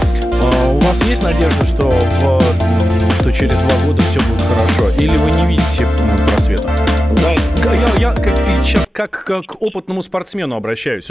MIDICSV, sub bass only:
0, 0, Header, 1, 2, 480
1, 0, Start_track
1, 0, Key_signature, -1, "minor"
1, 0, Tempo, 397351
1, 22, Time_signature, 4, 2, 24, 8
1, 10686, End_track
2, 0, Start_track
2, 0, Title_t, "Sub bass"
2, 0, Program_c, 0, 38
2, 22, Note_on_c, 0, 34, 102
2, 106, Note_off_c, 0, 34, 0
2, 382, Note_on_c, 0, 34, 95
2, 598, Note_off_c, 0, 34, 0
2, 622, Note_on_c, 0, 34, 95
2, 958, Note_off_c, 0, 34, 0
2, 982, Note_on_c, 0, 34, 95
2, 1198, Note_off_c, 0, 34, 0
2, 1222, Note_on_c, 0, 34, 94
2, 1558, Note_off_c, 0, 34, 0
2, 1583, Note_on_c, 0, 34, 95
2, 1702, Note_on_c, 0, 41, 102
2, 1720, Note_off_c, 0, 34, 0
2, 1918, Note_off_c, 0, 41, 0
2, 1942, Note_on_c, 0, 41, 100
2, 2026, Note_off_c, 0, 41, 0
2, 2302, Note_on_c, 0, 41, 99
2, 2518, Note_off_c, 0, 41, 0
2, 2542, Note_on_c, 0, 41, 100
2, 2878, Note_off_c, 0, 41, 0
2, 2901, Note_on_c, 0, 41, 101
2, 3118, Note_off_c, 0, 41, 0
2, 3142, Note_on_c, 0, 41, 100
2, 3478, Note_off_c, 0, 41, 0
2, 3502, Note_on_c, 0, 41, 99
2, 3598, Note_off_c, 0, 41, 0
2, 3622, Note_on_c, 0, 41, 98
2, 3838, Note_off_c, 0, 41, 0
2, 3862, Note_on_c, 0, 41, 100
2, 3946, Note_off_c, 0, 41, 0
2, 4222, Note_on_c, 0, 41, 93
2, 4438, Note_off_c, 0, 41, 0
2, 4462, Note_on_c, 0, 41, 97
2, 4798, Note_off_c, 0, 41, 0
2, 4821, Note_on_c, 0, 41, 97
2, 5038, Note_off_c, 0, 41, 0
2, 5061, Note_on_c, 0, 41, 102
2, 5398, Note_off_c, 0, 41, 0
2, 5422, Note_on_c, 0, 41, 94
2, 5518, Note_off_c, 0, 41, 0
2, 5541, Note_on_c, 0, 41, 101
2, 5781, Note_on_c, 0, 38, 99
2, 5799, Note_off_c, 0, 41, 0
2, 5866, Note_off_c, 0, 38, 0
2, 6142, Note_on_c, 0, 38, 101
2, 6358, Note_off_c, 0, 38, 0
2, 6382, Note_on_c, 0, 38, 100
2, 6718, Note_off_c, 0, 38, 0
2, 6741, Note_on_c, 0, 38, 98
2, 6958, Note_off_c, 0, 38, 0
2, 6981, Note_on_c, 0, 38, 97
2, 7318, Note_off_c, 0, 38, 0
2, 7342, Note_on_c, 0, 38, 102
2, 7438, Note_off_c, 0, 38, 0
2, 7462, Note_on_c, 0, 38, 100
2, 7678, Note_off_c, 0, 38, 0
2, 7701, Note_on_c, 0, 38, 103
2, 7786, Note_off_c, 0, 38, 0
2, 8062, Note_on_c, 0, 38, 93
2, 8278, Note_off_c, 0, 38, 0
2, 8302, Note_on_c, 0, 38, 99
2, 8638, Note_off_c, 0, 38, 0
2, 8661, Note_on_c, 0, 38, 95
2, 8877, Note_off_c, 0, 38, 0
2, 8902, Note_on_c, 0, 38, 95
2, 9238, Note_off_c, 0, 38, 0
2, 9262, Note_on_c, 0, 38, 97
2, 9382, Note_on_c, 0, 36, 100
2, 9400, Note_off_c, 0, 38, 0
2, 9598, Note_off_c, 0, 36, 0
2, 9622, Note_on_c, 0, 36, 99
2, 9706, Note_off_c, 0, 36, 0
2, 9982, Note_on_c, 0, 36, 98
2, 10198, Note_off_c, 0, 36, 0
2, 10222, Note_on_c, 0, 36, 97
2, 10558, Note_off_c, 0, 36, 0
2, 10581, Note_on_c, 0, 36, 99
2, 10686, Note_off_c, 0, 36, 0
2, 10686, End_track
0, 0, End_of_file